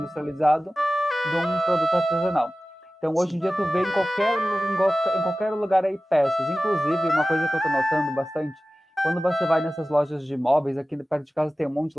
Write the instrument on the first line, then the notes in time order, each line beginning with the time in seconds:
oboe
0.77 D5
1.11 B4
1.45 E5
3.42 E5
3.50 D5
3.84 B4
4.20 C5
4.36 D5
4.87 E5
6.24 E5
6.57 D5
6.91 E5
7.09 G5
7.62 A5
8.97 G5
9.31 E5